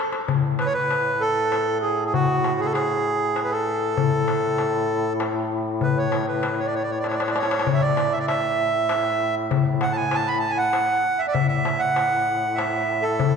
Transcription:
0.12 darbuka ka
0.28 A2, darbuka dum
0.59 B4, darbuka tek
0.66 C#5
0.73 B4
0.91 darbuka tek
1.20 A4
1.52 darbuka tek
1.82 G#4, darbuka ka
2.06 G#4
2.13 F#4, darbuka dum
2.44 darbuka tek
2.60 G#4
2.65 A4
2.72 G#4, darbuka tek
3.36 darbuka tek
3.44 B4
3.51 A4
3.67 darbuka ka
3.97 A2, darbuka dum
4.28 darbuka tek
4.58 darbuka tek
5.20 darbuka tek
5.51 darbuka ka
5.81 B4, darbuka dum
5.98 C#5
6.12 darbuka tek
6.28 B4
6.43 darbuka tek
6.58 C#5
6.66 D5
6.74 C#5, darbuka ka
6.83 D5
6.91 C#5
6.99 D5
7.04 C#5, darbuka tek
7.11 D5, darbuka ka
7.20 C#5, darbuka tek
7.28 D5, darbuka ka
7.36 C#5, darbuka tek
7.43 darbuka ka
7.51 darbuka tek
7.59 darbuka ka
7.67 A2, darbuka dum
7.74 E5
7.81 D5
7.97 darbuka tek
8.12 E5
8.19 D5
8.27 E5, darbuka tek
8.89 darbuka tek
9.20 darbuka ka
9.51 darbuka dum
9.81 F#5, darbuka tek
9.92 A5
9.96 G#5
10.11 A5, darbuka tek
10.28 B5
10.40 A5
10.51 G#5
10.58 F#5
10.73 darbuka tek
11.04 darbuka ka
11.19 E5
11.28 D5
11.32 A2 E5, darbuka dum
11.48 E5
11.65 darbuka tek
11.79 F#5
11.96 darbuka tek
12.55 E5, darbuka tek
12.89 darbuka ka
13.02 A4
13.20 darbuka dum

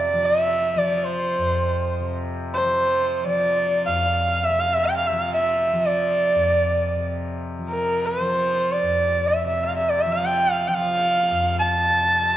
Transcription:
Already playing: F2 C3 F3 D5
0.13 F3
0.25 E5
0.75 F3 D5
0.97 D5
1.05 C5
1.38 F2
2.00 C3
2.54 C5
2.62 F3
3.25 F3 D5
3.86 F2 F5
4.45 E5
4.49 C3
4.60 F5
4.74 E5
4.85 G5
4.97 F5
5.07 F3 E5
5.20 F5
5.34 E5
5.73 F3
5.86 D5
6.35 F2
6.96 C3
7.59 F3
7.69 A#4
8.06 C5
8.20 F3
8.72 D5
8.82 F2
9.28 E5
9.44 C3 E5
9.64 F5
9.77 E5
9.89 D5
10.01 E5
10.06 F3
10.13 F5
10.26 G5
10.53 F5
10.68 F3 G5
10.74 F5
11.31 F2
11.60 A5
11.92 C3

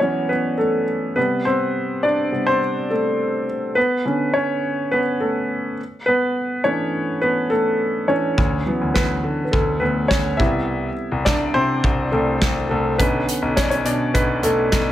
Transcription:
Already playing: B3 C#4 B4 D5
0.00 E3 F#3 B3 C#4 C#5
0.29 B3 B4
0.58 A3 A4
1.16 C3 G3 B3 B4
1.45 C4 C5
2.03 D4 D5
2.32 C3 G3 B3
2.47 C4 C5
2.90 A3 A4
3.75 B3 B4
4.05 D3 B3 C#4
4.34 C#4 C#5
4.91 B3 B4
5.20 A3 A4
6.06 B3 B4
6.64 E3 A3 C#4 D4 C#5
7.21 B3 B4
7.50 A3 A4
8.08 E3 A3 C#4 D4 C#5
8.38 D2, kick
8.66 E3 F#3 B3
8.81 D2
8.94 D2 B3 B4, kick, snare
9.24 D3
9.45 B4
9.51 D2 A3 A4, kick
9.80 D2 B3 B4
10.08 C#4 C#5, kick, snare
10.37 C2 C3 G3 B3 E4 E5, kick
11.12 C2
11.25 C2 D4 D5, kick, snare
11.54 C3 C4 C5
11.84 C2, kick
12.12 C2 A3 A4
12.42 C2, kick, snare
12.69 C2 A3 A4
12.98 B1 D3 B3 C#4 B4, kick, closed hi-hat
13.29 closed hi-hat
13.42 B1
13.57 B1 C#4 C#5, kick, snare, closed hi-hat
13.63 D5
13.70 C#4 C#5, closed hi-hat
13.85 B2 D4 D5, closed hi-hat
14.14 B1 B3 B4, kick, closed hi-hat
14.43 B1 A3 A4, closed hi-hat
14.72 B1, kick, snare, closed hi-hat

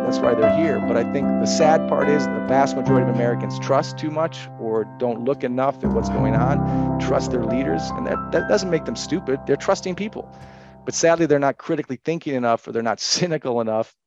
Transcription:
Already playing: A2 G3 C4 E4 C5 D5 G5
0.07 C4 E4
0.23 D5
0.42 G2 E5
0.82 C4 E4
1.22 G3 C4 E4
1.60 C4 E4 D5
2.01 G3 C4 E4 B4
2.48 C4 E4
2.86 C3 G3 C4 E4 C5
5.84 C2
6.01 G2
6.17 C3
6.35 E3
6.53 G3
6.70 C4
6.88 E4
7.07 G4
7.27 C5
7.48 E5
7.70 G5
7.90 C6
8.14 E6
8.36 G6

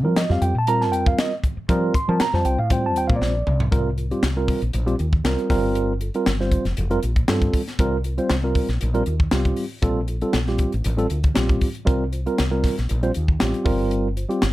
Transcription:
0.04 F3 G3 C4 F4 A#4
0.16 D#5, snare, closed hi-hat
0.29 F2 G3 C4 F4 G4 F5, snare
0.42 F2 G5, closed hi-hat
0.55 A#2 A5
0.67 G3 C4 F4 A#4 A#5, closed hi-hat
0.81 A5, snare
0.92 F2 G5, closed hi-hat
1.06 F5, kick
1.18 D#5, snare, closed hi-hat
1.44 kick, closed hi-hat
1.57 muted fretless electric bass stroke
1.69 F3 G3 C4 F4 A#4, kick, closed hi-hat
1.94 C6, kick, closed hi-hat
2.08 F3 G3 C4 F4 A#4 A5
2.20 A#5, muted fretless electric bass stroke, snare, closed hi-hat
2.33 F2 G3 C4 F4 C5 A5, snare
2.45 C2 G5, closed hi-hat
2.58 A2 F5
2.70 G3 C4 F4 C5 G5, kick, closed hi-hat
2.86 A5
2.96 D#2 G5, closed hi-hat
3.07 A#2 F5, kick
3.16 D5
3.21 A#1, snare
3.47 C2, mid tom
3.60 floor tom
3.72 C2 G3 C4 F4 A#4, kick, closed hi-hat
3.97 F4 A#4, closed hi-hat
4.11 G3 C4 F4 G4, closed hi-hat
4.23 C2, snare, closed hi-hat
4.37 G3 C4 F4 A#4
4.48 kick, open hi-hat
4.62 A#1, closed hi-hat
4.73 A#1 F4 C5, closed hi-hat
4.86 G3 C4 F4 G4, closed hi-hat
4.99 D#2, closed hi-hat
5.13 kick
5.24 C2 G3 C4 F4 A#4, snare, closed hi-hat
5.38 closed hi-hat
5.50 G1 G3 C4 F4 A#4, kick, snare, open hi-hat
5.75 closed hi-hat
6.00 F4 A4, closed hi-hat
6.14 G3 C4 F4 A#4, closed hi-hat
6.26 G1, snare, closed hi-hat
6.40 G3 C4 F4 C5, snare
6.51 kick, closed hi-hat
6.65 F1, snare, closed hi-hat
6.77 F1 F4 A4, closed hi-hat
6.90 G3 C4 F4 A#4, closed hi-hat
7.03 A#1 G4, closed hi-hat
7.16 kick, closed hi-hat
7.28 G2 G3 C4 F4 A4, snare, closed hi-hat
7.42 kick, closed hi-hat
7.54 kick, open hi-hat
7.68 snare, closed hi-hat
7.79 C2 G3 C4 F4 A#4, kick, closed hi-hat
8.04 F4 A#4, closed hi-hat
8.18 G3 C4 F4 C5, closed hi-hat
8.29 C2, snare, closed hi-hat
8.43 G3 C4 F4 A#4
8.55 kick, open hi-hat
8.69 A#1, snare, closed hi-hat
8.80 A#1 F4 A#4, closed hi-hat
8.94 G3 C4 F4 A#4, closed hi-hat
9.06 D#2, closed hi-hat
9.20 kick
9.31 C2 G3 C4 F4 G4, snare, closed hi-hat
9.45 kick, closed hi-hat
9.57 open hi-hat
9.82 A#1 G3 C4 F4 A4, kick, closed hi-hat
10.08 F4 A4, closed hi-hat
10.21 G3 C4 F4 A4, closed hi-hat
10.33 A#1, snare, closed hi-hat
10.47 G3 C4 F4 G4, snare
10.58 kick, closed hi-hat
10.72 A1, closed hi-hat
10.84 A1 F4 A#4, closed hi-hat
10.97 G3 C4 F4 A4, closed hi-hat
11.10 D2 F4 A#4, closed hi-hat
11.24 kick, closed hi-hat
11.34 A#1 G3 C4 F4 G4, snare, closed hi-hat
11.49 kick, closed hi-hat
11.61 kick, open hi-hat
11.75 closed hi-hat
11.85 C2 G3 C4 F4 A#4, kick, closed hi-hat
12.12 F4 C5, closed hi-hat
12.26 G3 C4 F4 A#4, closed hi-hat
12.38 C2, snare, closed hi-hat
12.51 G3 C4 F4 A#4
12.64 kick, snare, open hi-hat
12.78 A#1, snare, closed hi-hat
12.89 A#1 F4 A#4, closed hi-hat
13.03 G3 C4 F4 C5, closed hi-hat
13.14 D#2, closed hi-hat
13.28 kick
13.39 A1 G3 C4 F4 G4, snare, closed hi-hat
13.54 closed hi-hat
13.65 G1 G3 C4 F4 A#4, kick, open hi-hat
13.91 closed hi-hat
14.16 F4 C5, closed hi-hat
14.29 G3 C4 F4 G4, closed hi-hat
14.42 G1, snare, closed hi-hat

